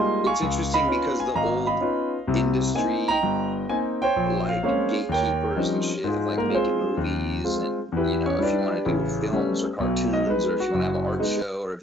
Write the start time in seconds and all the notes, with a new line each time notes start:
Already playing: G3 G#3 A#3 D#4 F4 D#5 G5 G#5 C6
0.27 F5 G#5 C#6
0.42 C#2
0.74 D#5 F5 B5
0.88 B3 C#4 D#4 F4
1.20 G#5
1.35 G#1 D#5 F5 A#5
1.67 D#5 F5 B5
1.81 B3 C#4 D#4 F4
2.27 C2 C3
2.75 A#3 C4 D#4 G#5
3.08 D#5 G5 A#5
3.22 G1 G2
3.69 A#3 C4 D#4 G#5
4.02 C5 C#5 G5
4.16 A#1
4.48 F5
4.63 G#3 A#3 C4 C#4 G#4 C#5 F5
5.09 D#2 G5
5.13 A#4 C#5
5.56 F3 G3 C4 C#4 D#4
6.04 G#2 D#4
6.08 G#3 F4 G#4
6.38 A#3 A#4
6.49 G#3 C4 F4
6.54 C4 F4 G#4 C5
6.97 D#2 D#3
7.44 G#3 C4 F4
7.92 E2
7.97 B3 E4 G4 B4
8.26 C#4 C#5
8.38 G3 D4 E4
8.43 D4 G4 B4 D5
8.85 A1 C#3
9.32 G3 A3 B3 C#4
9.80 B1
10.13 D#5
10.26 G#3 B3 D#4 B4
10.60 F#4
10.74 F#1
11.19 G#3 B3 D#4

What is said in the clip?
it's interesting because the old industry like gatekeepers and shit of like making movies and you know if you want to do films or cartoons or if you want to have an art show or if